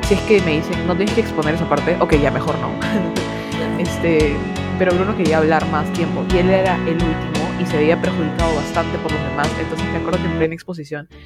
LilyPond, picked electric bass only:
\new Staff \with { instrumentName = "Picked electric bass" } { \clef bass \time 6/8 \key e \major \tempo 4. = 57 e,,8 e,,8 e,,8 e,,8 e,,8 b,,8 | a,,8 a,,8 a,,8 a,,8 a,,8 f,,8 | fis,,8 fis,,8 fis,,8 fis,,8 fis,,8 ais,,8 | b,,8 b,,8 b,,8 b,,8 b,,8 fis,8 |
e,,8 e,,8 e,,8 e,,8 e,,8 e,8 | }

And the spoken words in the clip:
si es que me dicen, no tienes que exponer esa parte, ok, ya mejor no. Este, pero Bruno quería hablar más tiempo y él era el último y se veía perjudicado bastante por los demás. Entonces me acuerdo que en plena exposición